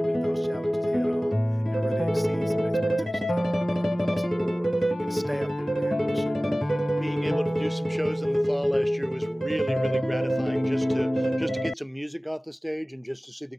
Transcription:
Already playing: E3 B3 E4
0.04 G#4
0.14 B3
0.24 G#4
0.34 G#4
0.44 G#4
0.54 E4
0.63 G#4
0.73 G#4
0.84 G#4
0.94 B3
1.04 G#4
1.13 G#4
1.22 G#4
1.31 A2
1.65 E4
1.74 C5
1.83 C5
1.91 C5
1.99 E3
2.08 A4
2.17 A4
2.24 A4
2.33 E4
2.41 A4
2.50 A4
2.58 A4
2.74 C5
2.82 C5
2.90 C5
2.98 E4
3.06 E5
3.14 E5
3.21 E5
3.29 F3
3.37 D5
3.44 D5
3.53 D5
3.61 F4
3.68 D5
3.76 D5
3.84 D5
3.91 F4
3.99 D5
4.08 D5
4.16 D5
4.23 F4
4.31 A4
4.39 A4
4.48 A4
4.64 B4
4.73 B4
4.81 B4
4.90 D4
5.00 A4
5.07 A4
5.17 A4
5.24 D3
5.33 A4
5.41 A4
5.49 A4
5.58 F4
5.67 C5
5.75 C5
5.82 C5
5.91 A3
5.99 A4
6.08 A4
6.18 A4
6.26 F4
6.35 D5
6.44 D5
6.52 D5
6.61 D3
6.69 B4
6.79 B4
6.88 B4
6.97 F4
7.07 A4
7.16 A4
7.25 A4
7.31 E3
7.45 A4
7.55 A4
7.65 A4
7.85 A4
7.95 A4
8.05 A4
8.24 G#4
8.34 G#4
8.44 G#4
8.63 G#4
8.73 G#4
8.83 G#4
9.03 A4
9.11 A4
9.22 A4
9.41 C5
9.50 C5
9.59 C5
9.67 C3
9.76 C5
9.85 C5
9.94 C5
10.03 E4
10.12 C5
10.21 C5
10.30 C5
10.38 C4
10.46 A4
10.55 A4
10.64 A4
10.73 E4
10.81 A4
10.90 A4
10.99 A4
11.16 C5
11.24 C5
11.32 C5
11.40 E4
11.49 E5
11.56 E5
11.65 E5

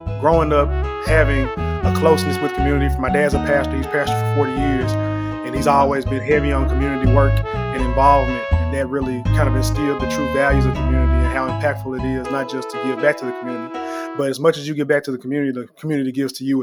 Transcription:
0.06 G#2 G#4 B4 E5
0.31 C#2 E4 G#4 C#5 E5
0.57 D#4
0.69 F#4
0.83 E4 G#4 C#5 E5
1.06 G#1 E4 G#4 C#5 E5
1.15 B4
1.21 C#5
1.45 A4
1.57 E2 G#4 C#5 E5
1.61 G#4
1.81 F#2 F#4 A4 C#5
1.85 F#5
2.33 F#4 A4 C#5 F#5
2.58 C#2 F#4 A4 C#5 F#5
3.07 F#3 A4 C#5 F#5
3.32 D#2 D#4 A4 D#5 F#5
3.82 D#4 G#4 A4 D#5 F#5
4.05 A2 D#4 A4 D#5 F#5
4.56 A1 F#4 A4 D#5 F#5
4.81 G#1 D#4 G#4 C5 D#5
5.31 D#4 G#4 C5 D#5
5.55 D#2 D#4 G#4 C5 D#5
6.05 G#2 G#4 C5 D#5
6.30 C#2 E4 G#4 C#5 E5
6.56 D#4
6.69 F#4
6.80 E4 G#4 C#5 E5
7.04 G#1 E4 G#4 C#5 E5
7.44 A4
7.53 B1 G#4 C#5 E5
7.78 A1 C#5 E5 A5 B5
8.28 C#5 E5 A5 B5
8.51 E2 C#5 E5 A5 B5
9.01 A2 E5 A5 B5
9.25 G#1 D#4 C5 D#5 G#5 C6
9.74 G#4 C5 D#5 G#5 C6
9.99 D#2 C5 D#5 G#5 C6
10.49 C2 G#4 D#5 G#5 C6
10.73 C#2 E4 C#5 E5 G#5 B5
11.23 C#5 E5 G#5 B5
11.48 G#1 C#5 E5 G#5 B5
11.98 B1 E5 G#5 B5
12.24 E4 G#4 B4 E5
12.49 A4
12.72 E4 G#4 B4 E5
12.97 E4 G#4 B4 E5
13.20 F#4
13.45 E4 E5
13.50 G#4 B4
13.69 E4
13.74 F#4 A#4 C#5 E5

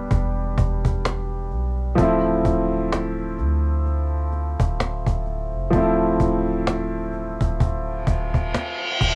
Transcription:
Already playing: G3 B3 D4 G4
0.11 E1, cajon bass
0.58 E1, cajon bass
0.85 cajon bass
1.05 cajon slap
1.51 B1, cajon slap
1.95 D1 F3 A3, cajon bass
2.00 C4 E4
2.45 D1, cajon bass
2.93 cajon slap
3.38 D2, cajon slap
3.86 cajon slap
4.32 cajon slap
4.60 D1, cajon bass
4.80 cajon slap
5.06 D1, cajon bass
5.26 cajon slap
5.54 F1
5.70 D1 F3 A3, cajon bass
5.75 C4 E4
6.20 D1, cajon bass
6.47 cajon slap
6.67 cajon slap
7.13 cajon slap
7.41 D1, cajon bass
7.60 cajon bass, reverse cymbal
8.07 D1, cajon bass
8.34 cajon bass, cajon slap
8.55 cajon slap
9.01 D1, cajon bass

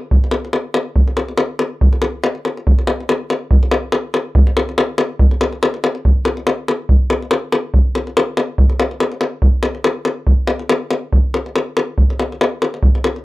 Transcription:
0.11 davul low
0.24 davul high
0.31 davul high
0.45 davul high
0.53 davul high
0.74 davul high
0.96 davul low
1.08 davul high
1.17 davul high
1.29 davul high
1.38 davul high
1.59 davul high
1.81 davul low
1.93 davul high
2.02 davul high
2.24 davul high
2.35 davul high
2.45 davul high
2.57 davul high
2.67 davul low
2.79 davul high
2.87 davul high
3.00 davul high
3.09 davul high
3.30 davul high
3.51 davul low
3.63 davul high
3.71 davul high
3.92 davul high
4.14 davul high
4.35 davul low
4.47 davul high
4.57 davul high
4.69 davul high
4.78 davul high
4.98 davul high
5.19 davul low
5.31 davul high
5.41 davul high
5.53 davul high
5.63 davul high
5.74 davul high
5.84 davul high
5.95 davul high
6.05 davul low
6.25 davul high
6.37 davul high
6.47 davul high
6.68 davul high
6.89 davul low
7.10 davul high
7.22 davul high
7.31 davul high
7.52 davul high
7.74 davul low
7.95 davul high
8.07 davul high
8.17 davul high
8.37 davul high
8.58 davul low
8.70 davul high
8.80 davul high
8.91 davul high
9.00 davul high
9.12 davul high
9.21 davul high
9.42 davul low
9.63 davul high
9.75 davul high
9.84 davul high
10.05 davul high
10.27 davul low
10.47 davul high
10.59 davul high
10.69 davul high
10.91 davul high
11.12 davul low
11.34 davul high
11.46 davul high
11.56 davul high
11.77 davul high
11.98 davul low
12.10 davul high
12.20 davul high
12.32 davul high
12.41 davul high
12.62 davul high
12.74 davul high
12.83 davul low
12.95 davul high
13.04 davul high
13.16 davul high

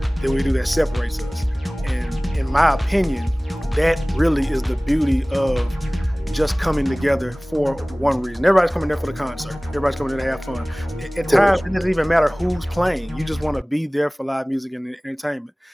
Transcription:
Already playing: D#1 D#4 A#4 F#5 G#5
0.04 kick, snare, clap, closed hi-hat, shaker
0.16 D#3, snare, closed hi-hat
0.27 D#1 D#3, closed hi-hat, open hi-hat, shaker
0.39 D#2, snare, closed hi-hat, shaker
0.50 D#2, kick, closed hi-hat, shaker
0.62 D#1, snare
0.73 A#2, finger snap, closed hi-hat, open hi-hat, shaker
0.85 snare, closed hi-hat, shaker
0.96 D#1 C#2, kick, snare, clap, closed hi-hat, shaker
1.09 closed hi-hat
1.19 finger snap, closed hi-hat, open hi-hat, shaker
1.32 D#2, snare, closed hi-hat, shaker
1.42 D#1 D#2, kick, closed hi-hat, shaker
1.55 D#2, snare, closed hi-hat
1.65 A#2, snare, closed hi-hat, open hi-hat, shaker
1.78 D#1 D#3, closed hi-hat, shaker
1.88 kick, snare, clap, closed hi-hat, shaker
2.01 D#3, snare, closed hi-hat
2.11 D#1 D#3, closed hi-hat, open hi-hat, shaker
2.24 D#2, snare, closed hi-hat, shaker
2.35 D#2, kick, snare, closed hi-hat, shaker
2.47 D#1, snare, closed hi-hat
2.58 A#2, finger snap, closed hi-hat, open hi-hat, shaker
2.70 snare, closed hi-hat, shaker
2.81 D#1 C#2, kick, clap, closed hi-hat, shaker
2.93 closed hi-hat
3.04 finger snap, snare, closed hi-hat, open hi-hat, shaker
3.16 D#2, snare, closed hi-hat, shaker
3.27 D#1 D#2, kick, closed hi-hat, shaker
3.39 D#2, closed hi-hat
3.50 A#2, snare, closed hi-hat, open hi-hat, shaker
3.62 D#1 D#3, closed hi-hat, shaker
3.73 kick, snare, clap, closed hi-hat, shaker
3.86 D#3, snare, closed hi-hat
3.96 D#1 D#3, closed hi-hat, open hi-hat, shaker
4.09 D#2, snare, closed hi-hat, shaker
4.19 kick, closed hi-hat, shaker
4.32 D#1, snare
4.42 A#2, finger snap, closed hi-hat, open hi-hat, shaker
4.55 snare, closed hi-hat, shaker
4.65 D#1 C#2, kick, snare, clap, closed hi-hat, shaker
4.78 closed hi-hat
4.88 finger snap, closed hi-hat, open hi-hat, shaker
5.01 D#2, snare, closed hi-hat, shaker
5.12 D#1 D#2, kick, closed hi-hat, shaker
5.24 D#2, snare, closed hi-hat
5.35 A#2, snare, closed hi-hat, open hi-hat, shaker
5.47 D#1 D#3, closed hi-hat, shaker
5.57 kick, snare, clap, closed hi-hat, shaker
5.70 D#3, snare, closed hi-hat
5.81 D#1 D#3, closed hi-hat, open hi-hat, shaker
5.93 D#2, snare, closed hi-hat, shaker
6.04 D#2, kick, closed hi-hat, shaker
6.16 D#1, closed hi-hat
6.27 A#2, finger snap, snare, closed hi-hat, open hi-hat, shaker
6.33 snare, closed hi-hat
6.39 snare, closed hi-hat, shaker
6.45 snare, closed hi-hat
6.50 D#1 C#2, kick, snare, clap, closed hi-hat, shaker
6.63 snare, closed hi-hat
6.73 snare, closed hi-hat, open hi-hat, shaker
6.86 D#2, snare, closed hi-hat, shaker
6.96 D#1 D#2 D#4 A#4 F#5, closed hi-hat, shaker
7.09 D#2 F#5, closed hi-hat
7.19 A#2 A#4, shaker
7.32 D#3, closed hi-hat, shaker
7.42 closed hi-hat, shaker
7.55 D#3, closed hi-hat
7.66 D#3, shaker
7.78 D#2, closed hi-hat, shaker
7.88 D#2, closed hi-hat, shaker
8.11 A#2, finger snap, shaker
8.24 closed hi-hat, shaker
8.35 C#2, closed hi-hat, shaker
8.47 closed hi-hat
8.58 finger snap, shaker
8.70 D#2, closed hi-hat, shaker
8.81 D#2, closed hi-hat, shaker
8.93 D#2, closed hi-hat
9.04 A#2, shaker
9.16 D#3, closed hi-hat, shaker
9.27 closed hi-hat, shaker
9.39 D#3, closed hi-hat
9.50 D#3, shaker
9.63 D#2, closed hi-hat, shaker
9.73 D#2, closed hi-hat, shaker
9.86 closed hi-hat
9.96 A#2, finger snap, shaker
10.09 closed hi-hat, shaker
10.19 C#2, closed hi-hat, shaker
10.32 closed hi-hat
10.42 finger snap, shaker
10.55 D#2, closed hi-hat, shaker
10.65 D#2, closed hi-hat, shaker
10.78 D#2, closed hi-hat
10.88 A#2, shaker
11.01 D#3, closed hi-hat, shaker
11.11 closed hi-hat, shaker
11.24 D#3, closed hi-hat
11.34 D#3, shaker
11.47 D#2, closed hi-hat, shaker
11.57 D#2, closed hi-hat, shaker
11.81 A#2, finger snap, shaker
11.93 closed hi-hat, shaker
12.04 C#2, closed hi-hat, shaker
12.16 closed hi-hat
12.27 finger snap, shaker
12.39 D#2, closed hi-hat, shaker
12.50 D#2, closed hi-hat, shaker
12.62 D#2, closed hi-hat
12.73 A#2, shaker
12.85 D#3, closed hi-hat, shaker
12.96 closed hi-hat, shaker
13.08 D#3, closed hi-hat
13.19 D#3, shaker
13.32 D#2, closed hi-hat, shaker
13.42 D#2, closed hi-hat, shaker
13.55 closed hi-hat

